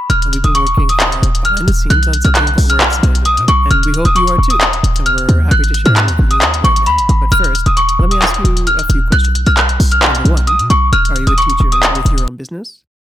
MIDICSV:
0, 0, Header, 1, 4, 480
1, 0, Start_track
1, 0, Tempo, 451128
1, 105, Time_signature, 4, 2, 24, 8
1, 13064, End_track
2, 0, Start_track
2, 0, Title_t, "Celesta"
2, 0, Program_c, 0, 8
2, 104, Note_on_c, 0, 89, 108
2, 450, Note_off_c, 0, 89, 0
2, 471, Note_on_c, 0, 87, 76
2, 557, Note_off_c, 0, 87, 0
2, 583, Note_on_c, 0, 85, 86
2, 929, Note_off_c, 0, 85, 0
2, 953, Note_on_c, 0, 87, 74
2, 1510, Note_off_c, 0, 87, 0
2, 1545, Note_on_c, 0, 89, 80
2, 1996, Note_off_c, 0, 89, 0
2, 2024, Note_on_c, 0, 90, 103
2, 2370, Note_off_c, 0, 90, 0
2, 2390, Note_on_c, 0, 89, 76
2, 2477, Note_off_c, 0, 89, 0
2, 2503, Note_on_c, 0, 90, 91
2, 2849, Note_off_c, 0, 90, 0
2, 2870, Note_on_c, 0, 89, 85
2, 3428, Note_off_c, 0, 89, 0
2, 3465, Note_on_c, 0, 87, 76
2, 3648, Note_off_c, 0, 87, 0
2, 3705, Note_on_c, 0, 85, 80
2, 3888, Note_off_c, 0, 85, 0
2, 3944, Note_on_c, 0, 89, 99
2, 4289, Note_off_c, 0, 89, 0
2, 4313, Note_on_c, 0, 87, 81
2, 4398, Note_off_c, 0, 87, 0
2, 4426, Note_on_c, 0, 85, 83
2, 4771, Note_off_c, 0, 85, 0
2, 4793, Note_on_c, 0, 87, 83
2, 5350, Note_off_c, 0, 87, 0
2, 5384, Note_on_c, 0, 89, 84
2, 5836, Note_off_c, 0, 89, 0
2, 5864, Note_on_c, 0, 90, 99
2, 6210, Note_off_c, 0, 90, 0
2, 6232, Note_on_c, 0, 89, 82
2, 6318, Note_off_c, 0, 89, 0
2, 6345, Note_on_c, 0, 90, 74
2, 6690, Note_off_c, 0, 90, 0
2, 6713, Note_on_c, 0, 87, 76
2, 7044, Note_off_c, 0, 87, 0
2, 7067, Note_on_c, 0, 85, 82
2, 7250, Note_off_c, 0, 85, 0
2, 7307, Note_on_c, 0, 83, 80
2, 7757, Note_off_c, 0, 83, 0
2, 7786, Note_on_c, 0, 89, 105
2, 8131, Note_off_c, 0, 89, 0
2, 8152, Note_on_c, 0, 87, 76
2, 8238, Note_off_c, 0, 87, 0
2, 8266, Note_on_c, 0, 85, 82
2, 8611, Note_off_c, 0, 85, 0
2, 8633, Note_on_c, 0, 87, 76
2, 9190, Note_off_c, 0, 87, 0
2, 9225, Note_on_c, 0, 89, 81
2, 9676, Note_off_c, 0, 89, 0
2, 9707, Note_on_c, 0, 90, 99
2, 10051, Note_off_c, 0, 90, 0
2, 10072, Note_on_c, 0, 89, 78
2, 10158, Note_off_c, 0, 89, 0
2, 10186, Note_on_c, 0, 90, 89
2, 10531, Note_off_c, 0, 90, 0
2, 10553, Note_on_c, 0, 89, 84
2, 11110, Note_off_c, 0, 89, 0
2, 11144, Note_on_c, 0, 87, 73
2, 11328, Note_off_c, 0, 87, 0
2, 11385, Note_on_c, 0, 85, 78
2, 11568, Note_off_c, 0, 85, 0
2, 11626, Note_on_c, 0, 89, 102
2, 11971, Note_off_c, 0, 89, 0
2, 11993, Note_on_c, 0, 87, 77
2, 12079, Note_off_c, 0, 87, 0
2, 12108, Note_on_c, 0, 85, 84
2, 12452, Note_off_c, 0, 85, 0
2, 12474, Note_on_c, 0, 87, 84
2, 13030, Note_off_c, 0, 87, 0
2, 13064, End_track
3, 0, Start_track
3, 0, Title_t, "808-style bass"
3, 0, Program_c, 1, 38
3, 104, Note_on_c, 1, 27, 112
3, 457, Note_off_c, 1, 27, 0
3, 471, Note_on_c, 1, 27, 102
3, 810, Note_off_c, 1, 27, 0
3, 825, Note_on_c, 1, 27, 105
3, 1286, Note_off_c, 1, 27, 0
3, 1305, Note_on_c, 1, 27, 108
3, 1672, Note_on_c, 1, 25, 99
3, 1688, Note_off_c, 1, 27, 0
3, 1779, Note_off_c, 1, 25, 0
3, 1784, Note_on_c, 1, 27, 105
3, 2015, Note_off_c, 1, 27, 0
3, 2024, Note_on_c, 1, 35, 110
3, 2377, Note_off_c, 1, 35, 0
3, 2391, Note_on_c, 1, 35, 105
3, 2730, Note_off_c, 1, 35, 0
3, 2744, Note_on_c, 1, 35, 105
3, 3205, Note_off_c, 1, 35, 0
3, 3224, Note_on_c, 1, 35, 107
3, 3592, Note_on_c, 1, 47, 99
3, 3608, Note_off_c, 1, 35, 0
3, 3699, Note_off_c, 1, 47, 0
3, 3705, Note_on_c, 1, 35, 107
3, 3935, Note_off_c, 1, 35, 0
3, 3944, Note_on_c, 1, 27, 107
3, 4185, Note_on_c, 1, 25, 101
3, 4201, Note_off_c, 1, 27, 0
3, 4306, Note_off_c, 1, 25, 0
3, 4312, Note_on_c, 1, 27, 106
3, 4651, Note_off_c, 1, 27, 0
3, 4664, Note_on_c, 1, 27, 104
3, 5125, Note_off_c, 1, 27, 0
3, 5144, Note_on_c, 1, 27, 102
3, 5605, Note_off_c, 1, 27, 0
3, 5625, Note_on_c, 1, 39, 104
3, 5855, Note_off_c, 1, 39, 0
3, 5865, Note_on_c, 1, 32, 113
3, 6218, Note_off_c, 1, 32, 0
3, 6232, Note_on_c, 1, 44, 113
3, 6473, Note_on_c, 1, 39, 98
3, 6489, Note_off_c, 1, 44, 0
3, 6580, Note_off_c, 1, 39, 0
3, 6586, Note_on_c, 1, 32, 107
3, 6826, Note_on_c, 1, 39, 98
3, 6842, Note_off_c, 1, 32, 0
3, 7054, Note_off_c, 1, 39, 0
3, 7065, Note_on_c, 1, 32, 108
3, 7305, Note_on_c, 1, 39, 97
3, 7321, Note_off_c, 1, 32, 0
3, 7432, Note_on_c, 1, 32, 99
3, 7448, Note_off_c, 1, 39, 0
3, 7539, Note_off_c, 1, 32, 0
3, 7545, Note_on_c, 1, 32, 104
3, 7775, Note_off_c, 1, 32, 0
3, 7785, Note_on_c, 1, 27, 111
3, 8137, Note_off_c, 1, 27, 0
3, 8153, Note_on_c, 1, 27, 108
3, 8491, Note_off_c, 1, 27, 0
3, 8505, Note_on_c, 1, 27, 106
3, 8966, Note_off_c, 1, 27, 0
3, 8985, Note_on_c, 1, 27, 106
3, 9352, Note_on_c, 1, 25, 98
3, 9368, Note_off_c, 1, 27, 0
3, 9459, Note_off_c, 1, 25, 0
3, 9465, Note_on_c, 1, 27, 100
3, 9695, Note_off_c, 1, 27, 0
3, 9706, Note_on_c, 1, 35, 113
3, 10058, Note_off_c, 1, 35, 0
3, 10073, Note_on_c, 1, 35, 100
3, 10411, Note_off_c, 1, 35, 0
3, 10426, Note_on_c, 1, 35, 104
3, 10886, Note_off_c, 1, 35, 0
3, 10905, Note_on_c, 1, 35, 103
3, 11273, Note_on_c, 1, 47, 100
3, 11289, Note_off_c, 1, 35, 0
3, 11380, Note_off_c, 1, 47, 0
3, 11387, Note_on_c, 1, 35, 101
3, 11616, Note_off_c, 1, 35, 0
3, 11625, Note_on_c, 1, 27, 107
3, 11866, Note_on_c, 1, 25, 102
3, 11882, Note_off_c, 1, 27, 0
3, 11986, Note_off_c, 1, 25, 0
3, 11993, Note_on_c, 1, 27, 108
3, 12331, Note_off_c, 1, 27, 0
3, 12345, Note_on_c, 1, 27, 106
3, 12806, Note_off_c, 1, 27, 0
3, 12826, Note_on_c, 1, 27, 103
3, 13064, Note_off_c, 1, 27, 0
3, 13064, End_track
4, 0, Start_track
4, 0, Title_t, "Drums"
4, 104, Note_on_c, 9, 42, 74
4, 211, Note_off_c, 9, 42, 0
4, 236, Note_on_c, 9, 42, 59
4, 343, Note_off_c, 9, 42, 0
4, 350, Note_on_c, 9, 42, 72
4, 456, Note_off_c, 9, 42, 0
4, 468, Note_on_c, 9, 42, 55
4, 575, Note_off_c, 9, 42, 0
4, 584, Note_on_c, 9, 42, 80
4, 690, Note_off_c, 9, 42, 0
4, 709, Note_on_c, 9, 42, 53
4, 815, Note_off_c, 9, 42, 0
4, 949, Note_on_c, 9, 42, 69
4, 1055, Note_off_c, 9, 42, 0
4, 1065, Note_on_c, 9, 39, 108
4, 1065, Note_on_c, 9, 42, 88
4, 1171, Note_off_c, 9, 39, 0
4, 1172, Note_off_c, 9, 42, 0
4, 1195, Note_on_c, 9, 42, 55
4, 1301, Note_off_c, 9, 42, 0
4, 1310, Note_on_c, 9, 42, 70
4, 1416, Note_off_c, 9, 42, 0
4, 1434, Note_on_c, 9, 42, 64
4, 1540, Note_off_c, 9, 42, 0
4, 1541, Note_on_c, 9, 42, 70
4, 1648, Note_off_c, 9, 42, 0
4, 1669, Note_on_c, 9, 42, 55
4, 1776, Note_off_c, 9, 42, 0
4, 1785, Note_on_c, 9, 42, 70
4, 1891, Note_off_c, 9, 42, 0
4, 2024, Note_on_c, 9, 42, 72
4, 2131, Note_off_c, 9, 42, 0
4, 2156, Note_on_c, 9, 42, 59
4, 2263, Note_off_c, 9, 42, 0
4, 2271, Note_on_c, 9, 42, 72
4, 2377, Note_off_c, 9, 42, 0
4, 2389, Note_on_c, 9, 42, 56
4, 2495, Note_off_c, 9, 42, 0
4, 2503, Note_on_c, 9, 42, 81
4, 2504, Note_on_c, 9, 39, 89
4, 2610, Note_off_c, 9, 42, 0
4, 2611, Note_off_c, 9, 39, 0
4, 2629, Note_on_c, 9, 42, 54
4, 2736, Note_off_c, 9, 42, 0
4, 2745, Note_on_c, 9, 46, 88
4, 2851, Note_off_c, 9, 46, 0
4, 2869, Note_on_c, 9, 42, 72
4, 2975, Note_off_c, 9, 42, 0
4, 2985, Note_on_c, 9, 39, 107
4, 2985, Note_on_c, 9, 42, 85
4, 3091, Note_off_c, 9, 39, 0
4, 3091, Note_off_c, 9, 42, 0
4, 3114, Note_on_c, 9, 42, 54
4, 3221, Note_off_c, 9, 42, 0
4, 3228, Note_on_c, 9, 42, 69
4, 3334, Note_off_c, 9, 42, 0
4, 3352, Note_on_c, 9, 42, 62
4, 3458, Note_off_c, 9, 42, 0
4, 3460, Note_on_c, 9, 42, 71
4, 3567, Note_off_c, 9, 42, 0
4, 3589, Note_on_c, 9, 42, 56
4, 3696, Note_off_c, 9, 42, 0
4, 3703, Note_on_c, 9, 42, 68
4, 3810, Note_off_c, 9, 42, 0
4, 3943, Note_on_c, 9, 42, 74
4, 4050, Note_off_c, 9, 42, 0
4, 4077, Note_on_c, 9, 42, 58
4, 4183, Note_off_c, 9, 42, 0
4, 4190, Note_on_c, 9, 42, 73
4, 4297, Note_off_c, 9, 42, 0
4, 4310, Note_on_c, 9, 42, 55
4, 4416, Note_off_c, 9, 42, 0
4, 4423, Note_on_c, 9, 42, 80
4, 4530, Note_off_c, 9, 42, 0
4, 4548, Note_on_c, 9, 42, 53
4, 4655, Note_off_c, 9, 42, 0
4, 4789, Note_on_c, 9, 42, 72
4, 4895, Note_off_c, 9, 42, 0
4, 4906, Note_on_c, 9, 39, 110
4, 4906, Note_on_c, 9, 42, 87
4, 5012, Note_off_c, 9, 39, 0
4, 5012, Note_off_c, 9, 42, 0
4, 5035, Note_on_c, 9, 42, 55
4, 5142, Note_off_c, 9, 42, 0
4, 5150, Note_on_c, 9, 42, 73
4, 5256, Note_off_c, 9, 42, 0
4, 5275, Note_on_c, 9, 42, 66
4, 5381, Note_off_c, 9, 42, 0
4, 5383, Note_on_c, 9, 42, 72
4, 5489, Note_off_c, 9, 42, 0
4, 5510, Note_on_c, 9, 42, 57
4, 5617, Note_off_c, 9, 42, 0
4, 5626, Note_on_c, 9, 42, 67
4, 5732, Note_off_c, 9, 42, 0
4, 5865, Note_on_c, 9, 42, 75
4, 5972, Note_off_c, 9, 42, 0
4, 5998, Note_on_c, 9, 42, 61
4, 6104, Note_off_c, 9, 42, 0
4, 6110, Note_on_c, 9, 42, 74
4, 6217, Note_off_c, 9, 42, 0
4, 6230, Note_on_c, 9, 42, 55
4, 6336, Note_off_c, 9, 42, 0
4, 6344, Note_on_c, 9, 42, 82
4, 6346, Note_on_c, 9, 39, 89
4, 6451, Note_off_c, 9, 42, 0
4, 6452, Note_off_c, 9, 39, 0
4, 6471, Note_on_c, 9, 42, 55
4, 6577, Note_off_c, 9, 42, 0
4, 6710, Note_on_c, 9, 42, 70
4, 6817, Note_off_c, 9, 42, 0
4, 6827, Note_on_c, 9, 39, 112
4, 6827, Note_on_c, 9, 42, 86
4, 6933, Note_off_c, 9, 39, 0
4, 6933, Note_off_c, 9, 42, 0
4, 6955, Note_on_c, 9, 42, 56
4, 7062, Note_off_c, 9, 42, 0
4, 7071, Note_on_c, 9, 42, 71
4, 7177, Note_off_c, 9, 42, 0
4, 7196, Note_on_c, 9, 42, 64
4, 7302, Note_off_c, 9, 42, 0
4, 7303, Note_on_c, 9, 42, 69
4, 7409, Note_off_c, 9, 42, 0
4, 7431, Note_on_c, 9, 42, 54
4, 7538, Note_off_c, 9, 42, 0
4, 7545, Note_on_c, 9, 42, 65
4, 7652, Note_off_c, 9, 42, 0
4, 7786, Note_on_c, 9, 42, 73
4, 7892, Note_off_c, 9, 42, 0
4, 7918, Note_on_c, 9, 42, 58
4, 8025, Note_off_c, 9, 42, 0
4, 8033, Note_on_c, 9, 42, 74
4, 8139, Note_off_c, 9, 42, 0
4, 8151, Note_on_c, 9, 42, 56
4, 8258, Note_off_c, 9, 42, 0
4, 8266, Note_on_c, 9, 42, 81
4, 8372, Note_off_c, 9, 42, 0
4, 8392, Note_on_c, 9, 42, 55
4, 8498, Note_off_c, 9, 42, 0
4, 8631, Note_on_c, 9, 42, 75
4, 8738, Note_off_c, 9, 42, 0
4, 8747, Note_on_c, 9, 39, 106
4, 8747, Note_on_c, 9, 42, 85
4, 8854, Note_off_c, 9, 39, 0
4, 8854, Note_off_c, 9, 42, 0
4, 8876, Note_on_c, 9, 42, 54
4, 8982, Note_off_c, 9, 42, 0
4, 8990, Note_on_c, 9, 42, 71
4, 9097, Note_off_c, 9, 42, 0
4, 9116, Note_on_c, 9, 42, 64
4, 9222, Note_off_c, 9, 42, 0
4, 9223, Note_on_c, 9, 42, 70
4, 9330, Note_off_c, 9, 42, 0
4, 9351, Note_on_c, 9, 42, 56
4, 9458, Note_off_c, 9, 42, 0
4, 9466, Note_on_c, 9, 42, 67
4, 9572, Note_off_c, 9, 42, 0
4, 9705, Note_on_c, 9, 42, 74
4, 9812, Note_off_c, 9, 42, 0
4, 9838, Note_on_c, 9, 42, 59
4, 9944, Note_off_c, 9, 42, 0
4, 9951, Note_on_c, 9, 42, 74
4, 10057, Note_off_c, 9, 42, 0
4, 10070, Note_on_c, 9, 42, 55
4, 10177, Note_off_c, 9, 42, 0
4, 10184, Note_on_c, 9, 42, 84
4, 10186, Note_on_c, 9, 39, 91
4, 10291, Note_off_c, 9, 42, 0
4, 10292, Note_off_c, 9, 39, 0
4, 10311, Note_on_c, 9, 42, 54
4, 10418, Note_off_c, 9, 42, 0
4, 10427, Note_on_c, 9, 46, 88
4, 10533, Note_off_c, 9, 46, 0
4, 10550, Note_on_c, 9, 42, 73
4, 10656, Note_off_c, 9, 42, 0
4, 10666, Note_on_c, 9, 39, 108
4, 10666, Note_on_c, 9, 42, 86
4, 10773, Note_off_c, 9, 39, 0
4, 10773, Note_off_c, 9, 42, 0
4, 10797, Note_on_c, 9, 42, 56
4, 10903, Note_off_c, 9, 42, 0
4, 10910, Note_on_c, 9, 42, 70
4, 11017, Note_off_c, 9, 42, 0
4, 11035, Note_on_c, 9, 42, 63
4, 11142, Note_off_c, 9, 42, 0
4, 11143, Note_on_c, 9, 42, 69
4, 11250, Note_off_c, 9, 42, 0
4, 11271, Note_on_c, 9, 42, 55
4, 11378, Note_off_c, 9, 42, 0
4, 11386, Note_on_c, 9, 42, 68
4, 11492, Note_off_c, 9, 42, 0
4, 11626, Note_on_c, 9, 42, 76
4, 11733, Note_off_c, 9, 42, 0
4, 11758, Note_on_c, 9, 42, 59
4, 11865, Note_off_c, 9, 42, 0
4, 11871, Note_on_c, 9, 42, 72
4, 11978, Note_off_c, 9, 42, 0
4, 11991, Note_on_c, 9, 42, 57
4, 12097, Note_off_c, 9, 42, 0
4, 12105, Note_on_c, 9, 42, 82
4, 12211, Note_off_c, 9, 42, 0
4, 12231, Note_on_c, 9, 42, 55
4, 12338, Note_off_c, 9, 42, 0
4, 12471, Note_on_c, 9, 42, 75
4, 12577, Note_off_c, 9, 42, 0
4, 12588, Note_on_c, 9, 39, 109
4, 12588, Note_on_c, 9, 42, 86
4, 12694, Note_off_c, 9, 39, 0
4, 12694, Note_off_c, 9, 42, 0
4, 12717, Note_on_c, 9, 42, 53
4, 12823, Note_off_c, 9, 42, 0
4, 12831, Note_on_c, 9, 42, 70
4, 12938, Note_off_c, 9, 42, 0
4, 12957, Note_on_c, 9, 42, 64
4, 13063, Note_off_c, 9, 42, 0
4, 13064, End_track
0, 0, End_of_file